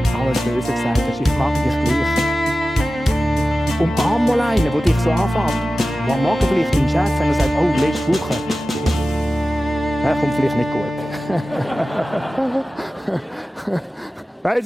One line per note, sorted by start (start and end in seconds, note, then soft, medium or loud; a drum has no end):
0.00 1.22 A#1 medium
0.00 0.92 A#2 medium
0.00 1.22 F3 medium
0.00 0.96 A#3 soft
0.00 0.33 A#3 medium
0.00 0.35 D4 soft
0.00 0.05 F4 medium
0.04 0.39 A#3 medium
0.04 0.34 D4 medium
0.04 0.64 F4 soft
0.04 0.34 F4 medium
0.04 0.35 A4 medium
0.04 kick medium
0.04 closed hi-hat medium
0.34 0.66 A3 medium
0.34 0.50 A#3 medium
0.34 1.23 D4 soft
0.34 0.50 D4 medium
0.34 0.49 F4 medium
0.34 0.48 A4 medium
0.34 snare medium
0.34 closed hi-hat medium
0.49 0.81 D4 soft
0.49 0.80 F4 soft
0.49 0.78 A4 soft
0.65 0.94 A#3 medium
0.65 1.24 F4 soft
0.65 closed hi-hat soft
0.79 0.95 D4 soft
0.79 0.96 F4 soft
0.79 0.95 A4 soft
0.95 1.25 A#3 soft
0.95 1.11 C4 medium
0.95 1.25 D4 medium
0.95 1.26 F4 medium
0.95 1.26 A4 medium
0.95 kick medium
0.95 closed hi-hat medium
1.25 3.03 D2 medium
1.25 1.41 D3 medium
1.25 1.54 D3 medium
1.25 1.41 A3 medium
1.25 1.41 D4 medium
1.25 1.91 D4 medium
1.25 1.41 E4 medium
1.25 1.39 A4 medium
1.25 kick loud
1.25 closed hi-hat medium
1.40 1.73 D4 soft
1.40 1.71 E4 soft
1.40 1.70 A4 soft
1.55 1.84 D3 soft
1.55 closed hi-hat soft
1.71 1.86 D4 soft
1.71 1.87 E4 soft
1.71 1.86 A4 soft
1.86 2.15 D3 soft
1.86 2.17 A3 medium
1.86 2.17 D4 medium
1.86 2.18 E4 medium
1.86 2.82 E4 medium
1.86 2.18 A4 medium
1.86 snare soft
1.86 closed hi-hat medium
2.16 2.45 D3 soft
2.16 2.32 D3 medium
2.16 2.32 A3 medium
2.16 2.32 D4 medium
2.16 2.32 E4 medium
2.16 2.30 A4 medium
2.16 snare medium
2.16 closed hi-hat medium
2.31 2.63 D4 soft
2.31 2.62 E4 soft
2.31 2.60 A4 soft
2.46 2.75 D3 soft
2.46 closed hi-hat medium
2.61 2.76 D4 soft
2.61 2.78 E4 soft
2.61 2.77 A4 soft
2.76 3.36 D3 medium
2.76 3.06 A3 medium
2.76 3.12 C4 medium
2.76 3.07 D4 soft
2.76 3.07 E4 medium
2.76 3.08 A4 medium
2.76 kick medium
2.76 closed hi-hat medium
3.06 4.83 D2 loud
3.06 4.83 A2 medium
3.06 3.22 D3 medium
3.06 3.22 A3 medium
3.06 3.23 D4 medium
3.06 3.22 E4 medium
3.06 3.20 A4 medium
3.06 kick loud
3.06 closed hi-hat medium
3.11 3.72 D4 medium
3.21 3.53 D4 soft
3.21 3.52 E4 soft
3.21 3.50 A4 soft
3.37 3.66 D3 soft
3.37 closed hi-hat soft
3.51 3.66 D4 soft
3.51 3.67 E4 soft
3.51 3.67 A4 medium
3.66 3.96 D3 soft
3.66 3.96 A3 medium
3.66 3.97 D4 medium
3.66 3.97 E4 medium
3.66 3.98 A4 medium
3.66 snare soft
3.66 closed hi-hat medium
3.71 4.02 A3 medium
3.97 4.12 D3 medium
3.97 4.26 D3 soft
3.97 4.12 A3 medium
3.97 4.13 D4 medium
3.97 4.34 D4 medium
3.97 4.12 E4 medium
3.97 4.10 A4 medium
3.97 snare medium
3.97 closed hi-hat medium
4.11 4.43 D4 soft
4.11 4.42 E4 soft
4.11 4.41 A4 soft
4.27 4.56 D3 soft
4.27 closed hi-hat soft
4.32 4.90 C4 medium
4.42 4.57 D4 soft
4.42 4.58 E4 soft
4.42 4.57 A4 medium
4.57 4.86 D3 medium
4.57 4.87 A3 medium
4.57 4.87 D4 medium
4.57 4.88 E4 medium
4.57 4.88 A4 medium
4.57 kick medium
4.57 closed hi-hat medium
4.87 6.69 A#1 loud
4.87 6.69 A#2 medium
4.87 5.02 A#2 medium
4.87 5.02 D3 medium
4.87 5.03 A#3 medium
4.87 5.02 D4 medium
4.87 5.01 F4 medium
4.87 5.00 A4 medium
4.87 kick loud
4.87 closed hi-hat medium
4.91 5.22 A#3 medium
5.01 5.33 A#3 soft
5.01 5.33 D4 soft
5.01 5.32 F4 soft
5.01 5.31 A4 medium
5.17 5.80 A3 medium
5.17 5.77 F4 soft
5.17 closed hi-hat soft
5.32 5.49 A#3 soft
5.32 5.47 D4 soft
5.32 5.48 F4 soft
5.32 5.47 A4 medium
5.48 6.69 D4 medium
5.48 5.77 D4 medium
5.48 5.78 F4 medium
5.48 5.78 A4 medium
5.48 snare soft
5.48 closed hi-hat medium
5.78 5.93 A#2 medium
5.78 5.94 D3 medium
5.78 5.94 A#3 medium
5.78 5.94 D4 medium
5.78 6.40 F4 soft
5.78 5.93 F4 medium
5.78 5.91 A4 medium
5.78 snare medium
5.78 closed hi-hat medium
5.82 6.15 A#3 medium
5.93 6.26 A#3 soft
5.93 6.25 D4 soft
5.93 6.24 F4 soft
5.93 6.23 A4 soft
6.09 6.71 A#3 soft
6.09 closed hi-hat soft
6.14 6.78 C4 medium
6.24 6.39 A#3 soft
6.24 6.40 D4 soft
6.24 6.41 F4 soft
6.24 6.41 A4 soft
6.40 6.72 A#3 medium
6.40 6.72 D4 medium
6.40 6.72 F4 medium
6.40 6.73 F4 medium
6.40 6.73 A4 medium
6.40 kick medium
6.40 closed hi-hat medium
6.72 8.83 D2 medium
6.72 6.89 D3 medium
6.72 7.38 D3 medium
6.72 6.89 A3 medium
6.72 6.90 D4 medium
6.72 6.89 F4 medium
6.72 6.87 A4 medium
6.72 kick loud
6.72 closed hi-hat medium
6.76 8.50 D4 medium
6.88 7.24 D4 soft
6.88 7.23 F4 soft
6.88 7.21 A4 medium
7.05 7.73 A3 medium
7.05 closed hi-hat medium
7.22 7.39 D4 soft
7.22 7.40 F4 soft
7.22 7.40 A4 soft
7.39 8.09 D3 soft
7.39 7.73 A3 medium
7.39 7.73 D4 medium
7.39 7.74 F4 medium
7.39 7.74 A4 medium
7.39 kick medium
7.39 snare soft
7.39 closed hi-hat medium
7.73 7.92 D3 medium
7.73 7.93 A3 medium
7.73 8.47 A3 soft
7.73 7.93 D4 medium
7.73 7.92 F4 loud
7.73 7.90 A4 medium
7.73 snare soft
7.91 8.30 D4 soft
7.91 8.29 F4 soft
7.91 8.27 A4 soft
7.91 snare medium
8.11 8.84 D3 soft
8.11 snare medium
8.28 8.47 D4 soft
8.28 8.48 F4 soft
8.28 8.47 A4 soft
8.28 snare medium
8.47 8.85 A3 medium
8.47 8.87 D4 medium
8.47 8.87 F4 medium
8.47 8.88 A4 medium
8.47 snare medium
8.69 snare medium
8.75 11.76 D2 medium
8.83 11.88 D2 medium
8.83 11.84 A2 medium
8.83 12.33 D3 medium
8.83 12.36 A3 medium
8.83 floor tom medium
8.83 open hi-hat medium
8.88 11.92 F3 soft
8.88 12.39 D4 medium
8.88 11.90 D4 medium
8.88 12.41 F4 medium
8.88 snare medium
8.94 12.44 A4 medium
8.98 12.00 A3 medium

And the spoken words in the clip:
alles Böse gesagt hast, ich mag dich gleich. Umarm mal einen, der dich so anfährt. Man mag vielleicht deinen Chef, wenn er sagt, oh, letzte Woche. Ja, kommt vielleicht nicht gut. Weiß